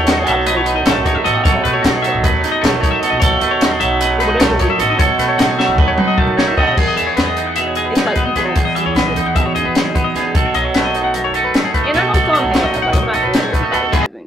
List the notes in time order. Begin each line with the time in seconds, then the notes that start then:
Already playing: D#2 B2 A3 A4
0.07 D#4 F#4, snare, closed hi-hat
0.17 G#4
0.26 B1 F#3 E5, closed hi-hat
0.46 B4 D#5, closed hi-hat
0.57 C#5
0.66 D#4 B4, closed hi-hat
0.76 D#5
0.85 B1 F#2 A3 A4, snare, closed hi-hat
0.96 B1
1.05 D#4 C#5, kick, closed hi-hat
1.15 F#2 E5
1.24 A1 B2 A4 D#5, closed hi-hat
1.34 D#5
1.44 F#2 B2 A4 C#5, kick, closed hi-hat
1.64 B2 A3 B4, closed hi-hat
1.73 C#5
1.83 B2 D#4 F#4, snare, closed hi-hat
1.93 G#4
2.02 F#3 E5, closed hi-hat
2.14 A1
2.23 D#2 B4 D#5, kick, closed hi-hat
2.32 C#5
2.42 D#4 B4, snare, closed hi-hat
2.52 D#5
2.61 F#2 B2 A3 A4, snare, closed hi-hat
2.73 B1
2.81 D#4 C#5, kick, closed hi-hat
2.91 E5
3.00 B2 A4 D#5, closed hi-hat
3.10 B2 D#5
3.20 B1 B2 A4 C#5, kick, closed hi-hat
3.31 D#2
3.40 D#2 A3 B4, closed hi-hat
3.51 C#5
3.61 D#4 F#4, snare, closed hi-hat
3.71 G#4
3.80 B1 F#3 E5, closed hi-hat
4.01 B4 D#5, snare, closed hi-hat
4.11 C#5
4.20 D#4 B4, snare, closed hi-hat
4.29 D#5
4.39 B1 F#2 A3 A4, snare, closed hi-hat
4.49 B1
4.59 D#4 C#5, kick, closed hi-hat
4.69 F#2 E5
4.79 A1 B2 A4 D#5, closed hi-hat
4.90 D#5
4.99 F#2 B2 A4 C#5, kick, closed hi-hat
5.18 B2 A3 B4, snare, closed hi-hat
5.29 C#5
5.38 B2 D#4 F#4, snare, closed hi-hat
5.48 G#4
5.59 F#3 E5, snare
5.68 A1
5.78 D#2 B4 D#5, kick
5.88 C#5
5.98 D#4 B4, mid tom
6.08 D#5
6.18 F#2 B2 A3 A4, kick
6.27 B1
6.37 D#4 C#5, snare
6.47 E5
6.57 B2 A4 D#5, kick
6.67 B2 D#5
6.77 E2 G#4, kick, crash
6.88 D#5
6.96 E2 E3 E5, closed hi-hat
7.07 C#5
7.17 E2 B3 B4, snare, closed hi-hat
7.26 D#5
7.37 D#4, closed hi-hat
7.47 F#5
7.56 B2 E5, closed hi-hat
7.67 C#5
7.75 G#4 D#5, closed hi-hat
7.86 B4
7.95 D#4, snare, closed hi-hat
8.06 G#4
8.16 B3 B4, kick, closed hi-hat
8.26 D#5
8.35 E2 E3 G#4 B4, snare, closed hi-hat
8.46 A4
8.56 E2 G#4, kick, closed hi-hat
8.65 D#5
8.75 E3 E5, closed hi-hat
8.85 E2 C#5
8.95 B1 B3 B4, snare, closed hi-hat
9.05 B1 D#5
9.14 E2 D#4, closed hi-hat
9.24 E2 F#5
9.36 B2 E3 E5, kick, closed hi-hat
9.46 C#5
9.55 E2 G#4 D#5, closed hi-hat
9.64 E3 B4
9.75 D#4, snare, closed hi-hat
9.85 G#4
9.95 E3 B3 B4, kick, closed hi-hat
10.04 D#5
10.14 E2 F#2 G#4 B4, snare, closed hi-hat
10.25 A4
10.35 B1 B2 A4, kick, closed hi-hat
10.45 C#5
10.54 B1 F#3 D#5, closed hi-hat
10.65 C#5
10.74 B1 A3 B4, snare, closed hi-hat
10.84 D#5
10.94 D#4, closed hi-hat
11.04 F#5
11.14 F#2 D#5, closed hi-hat
11.24 C#5
11.34 A4 D#5, closed hi-hat
11.44 B4
11.54 D#4, snare, closed hi-hat
11.65 G#4
11.74 A3 B4, kick, closed hi-hat
11.84 D#5
11.93 B2 A4 B4, snare, closed hi-hat
12.03 A4
12.14 B2 A4, kick, closed hi-hat
12.24 C#5
12.33 F#3 D#5, closed hi-hat
12.43 B1 C#5
12.53 F#2 A3 B4, snare, closed hi-hat
12.63 F#2 D#5
12.74 B1 D#4, closed hi-hat
12.82 B1 F#5
12.93 F#2 B2 D#5, kick, closed hi-hat
13.03 C#5
13.13 B1 A4 D#5, closed hi-hat
13.23 B2 B4
13.34 D#4, snare, closed hi-hat
13.43 G#4
13.53 B2 A3 B4, kick, closed hi-hat
13.63 D#5
13.72 D#2 B2 A4 B4, closed hi-hat
13.83 A4
13.92 E2 E3 G#3 B3 E4 G#4, kick, closed hi-hat
14.03 D#5